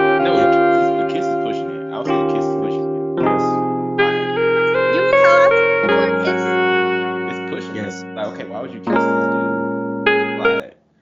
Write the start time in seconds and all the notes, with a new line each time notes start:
Already playing: D#3 C#4 F4 G4
0.19 F4
2.06 D#3 C#4 F4
2.10 G4
3.17 C3 F3
3.23 D#4 G#4
3.99 G#4
4.37 A#4
4.75 C5
5.13 C#5
5.51 A#4
5.83 G#2 F#3
5.89 C#4 G#4 A#4
6.27 F#4
8.87 A#2 G#3
8.93 C#4 A#4
10.07 G#4
10.45 A#4